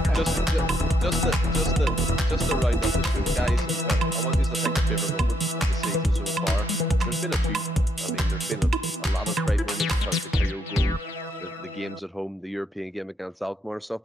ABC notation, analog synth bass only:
X:1
M:4/4
L:1/16
Q:1/4=140
K:none
V:1 name="Analog synth bass" clef=bass
z E,,, E,,, E,,, z E,,, E,,, D,,, z E,,, E,,, E,,, z E,,, E,,, E,,, | z E,,, E,,, E,,, z E,,, E,,, E,,, z E,,, E,,, E,,, z D,,, D,,, D,,, | z16 | z16 |
z16 | z16 | E,,, z3 E,,,2 z8 z2 |]